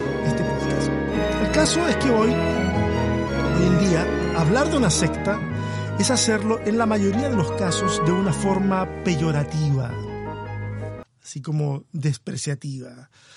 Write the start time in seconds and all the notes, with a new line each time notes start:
0.05 C#2 C#3 D#3 G3 A#3 D#4 G4 A#4 C#5 C#6
0.24 A#2 A#4 A#5
0.42 A#2 A#4 A#5
0.59 C#3 D#3 G3 A#3 D#4 G4 A#4 C#5 C#6
1.12 B1 D#3 G#3 B3 D#4 G#4 B4 D#5 D#6
1.48 E3 E5 E6
1.65 D#2 D#3 G#3 B3 D#4 G#4 B4 D#5 D#6
1.84 D#3 D#5 D#6
1.94 F#4
2.02 C#3 C#5 C#6
2.19 E1 E2 E3 G#3 B3 E4 G#4 B4 E5 E6
2.55 F#3 F#5 F#6
2.73 G#2 G#3 B3 E4 G#4 B4 G#5
2.92 A#2 A#4 A#5
3.09 B2 B4 B5
3.27 C#2 C#3 G#3 A#3 E4 A#4 C#5 C#6
3.47 E3 E5 E6
3.65 D#3 D#5 D#6
3.82 D2 D3 G#3 B3 F4 G#4 B4 D5 D6
4.21 F3 F5 F6
4.38 D#2 D#3 G#3 B3 D#4 G#4 B4 D#5 D#6
4.95 D#3 G3 A#3 D#4 E4 A#4 E5
5.03 D#3
5.10 D#3 G#4
5.15 D#3 G#5
5.26 D#3
5.32 D#3 C#5 C#6
5.41 D#3
5.51 G#1 G#2 D#3 B3 D#4 G#4 B4 D#5 B5
5.87 A#4 A#5
6.05 G#4 B4 G#5
6.32 C#4 C#5
6.41 D#4 D#5
6.59 G1 G2 A#3 C#4 D#4 G4 C#5 D#5
6.77 C#4 C#5
6.95 D#4 D#5
7.13 G4 A#4 G5
7.31 A#4 A#5
7.50 D#5 D#6
7.67 G#1 G#2 D#3 G#3 B3 G#4 B4 C#5 C#6
7.97 A#4
8.03 B4 B5
8.22 C#2 E3 C#4 E4 G#4 A#4 A#5
8.40 G#4 G#5
8.59 F#4 F#5
8.78 D#2 D#3 A#3 D#4 G4 A#4 G5
9.32 B4
9.52 A#4
9.71 G#4
9.89 G#1 G#2 D#3 B3 D#4 G#4 B4 B5
10.06 D#3 B3 D#4 G#4 G#5
10.25 D#3 B3 D#4 G#4 A#4 A#5
10.43 G#1 G#2 D#3 B3 D#4 G#4 B4 G#5
10.62 D#3 B3 D#4
10.71 C#4 C#5
10.79 D#3 B3 D#4 G#4 D#5
10.97 E1 E2 E3 B3 G#4 D#5 D#6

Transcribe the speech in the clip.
este podcast. El caso es que hoy, hoy en día, hablar de una secta es hacerlo en la mayoría de los casos de una forma peyorativa, así como despreciativa,